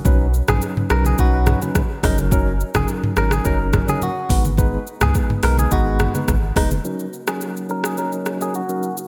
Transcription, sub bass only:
\new Staff \with { instrumentName = "Sub bass" } { \clef bass \time 4/4 \key fis \major \tempo 4 = 106 b,,8. ais,,16 r8 b,,8 b,,8. r8. fis,,8~ | fis,,8. fis,,16 r8 gis,,8 fis,,8. r8. gis,,8~ | gis,,8 r16 cis,16 r8 b,,8 gis,,8. r16 gis,,8 eis,,8 | r1 | }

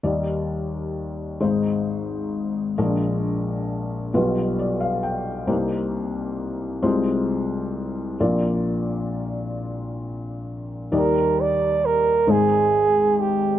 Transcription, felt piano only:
<<
  \new Staff \with { instrumentName = "Felt piano" } { \time 6/8 \key ees \major \tempo 4. = 44 << { r2. | r2 d''16 f''16 g''8 | r2. | r2. |
r2. | } \\ { <g ees' d''>4. <aes ees' c''>4. | <aes d' bes'>4. <g f' b'>4. | <bes ees' c''>4. <aes f' c''>4. | <bes f' d''>2. |
<g ees' d''>4 r8 <aes ees' c''>4 r8 | } >> }
  \new Staff \with { instrumentName = "Felt piano" } { \clef bass \time 6/8 \key ees \major <ees, ees>4. <aes,, aes,>4. | <bes,, bes,>4. <b,, b,>4. | <c, c>4. <c, c>4. | <bes,, bes,>2. |
<ees, ees>4. <aes,, aes,>4. | }
>>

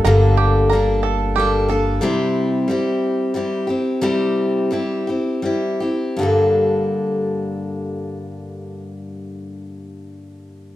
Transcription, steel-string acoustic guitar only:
\new Staff \with { instrumentName = "Steel-string acoustic guitar" } { \time 3/4 \key g \dorian \tempo 4 = 83 <g, d g bes d' a'>4 <g bes d' a'>4 <g bes d' a'>8 <g bes d' a'>8 | <c g c' e' g'>4 <g c' e' g'>4 <g c' e' g'>8 <c' e' g'>8 | <c g c' e' g'>4 <g c' e' g'>8 <c' e' g'>8 <g c' e' g'>8 <c' e' g'>8 | <g, d g bes d' a'>2.~ |
<g, d g bes d' a'>2. | }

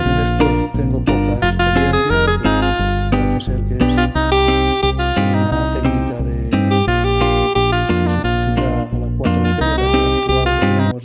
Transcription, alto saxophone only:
\new Staff \with { instrumentName = "Alto saxophone" } { \time 4/4 \key g \phrygian \tempo 4 = 176 f'4. r2 r8 | f'8 f'4 aes'8 bes'8 aes'8 ees'8 f'8~ | f'4 r2 r8 f'8 | \key c \minor ees'8 g'4. g'8 f'4 ees'8 |
ees'4 r2 r8 g'8 | f'8 g'4. g'8 f'4 d'8 | f'4 r2 r8 f'8 | ees'8 g'4. g'8 f'4 ees'8 | }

